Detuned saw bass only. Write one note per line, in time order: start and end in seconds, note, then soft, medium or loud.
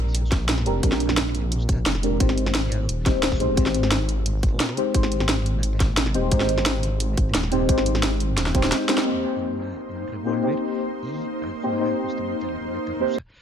0.00 0.67 A#1 loud
0.66 0.81 F1 loud
0.83 1.68 A#1 loud
1.69 1.84 A#1 medium
1.86 2.19 F1 loud
2.20 2.88 G#1 loud
2.89 3.42 D#1 medium
3.40 3.50 C2 medium
3.49 3.57 D#1 medium
3.57 4.59 G#1 loud
4.94 6.16 G#1 loud
6.15 6.30 D#1 medium
6.32 7.16 G#1 loud
7.17 7.33 G#1 medium
7.35 7.68 D#1 loud
7.69 8.36 G#1 loud
8.37 8.54 D#1 medium
8.55 8.72 D#1 medium